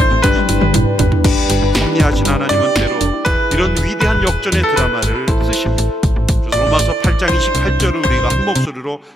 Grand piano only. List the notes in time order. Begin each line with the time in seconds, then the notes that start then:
Already playing: C5
0.22 B4
2.49 D5
3.25 B4
4.00 B4
4.63 A4
4.76 B4
6.52 D5
7.28 C5
8.03 C5